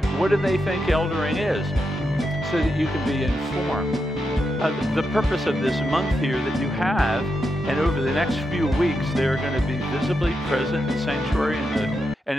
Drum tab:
CC |x-------|--------|--------|--------|
HH |--o-o-o-|o-o-o-o-|o-o-o-o-|o-o-o-o-|
SD |--o---o-|--o---o-|--o---o-|--o---o-|
BD |o---o---|o---o--o|----o---|o---o---|

CC |--------|--------|--------|
HH |o-o-o-o-|o-o-o-o-|o-o-o-o-|
SD |--o---o-|--o---o-|--o---o-|
BD |o---o---|o---o--o|----o---|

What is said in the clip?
what do they think eldering is so that you can be informed. Uh, the purpose of this month here that you have And over the next few weeks, they're going to be visibly present in the sanctuary and, the, and